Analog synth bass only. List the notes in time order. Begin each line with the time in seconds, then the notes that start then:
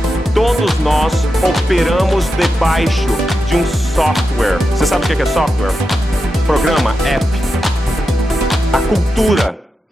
0.04 A1
0.15 A1
0.47 A1
0.58 A2
0.91 A1
1.02 A1
1.34 A1
1.45 A1
1.78 A1
1.89 A1
2.21 G1
2.32 A1
2.65 A1
2.76 A1
3.08 G1
3.19 G1
3.52 G1
3.63 G1
3.95 G1
4.06 G2
4.39 G1
4.50 G1
4.82 G1
4.93 G1
5.26 G1
5.37 G1
5.69 G1
5.80 G2
6.13 G1
6.24 G1
6.56 E1
6.67 E1
7.00 E1
7.10 E1
7.43 E1
7.54 E2
7.87 E1
7.97 E1
8.30 E1
8.41 E1
8.74 E1
8.84 E1
9.17 E1
9.28 E2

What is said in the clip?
Todos nós operamos debaixo de um software. Você sabe o que é software? Programa, app. A cultura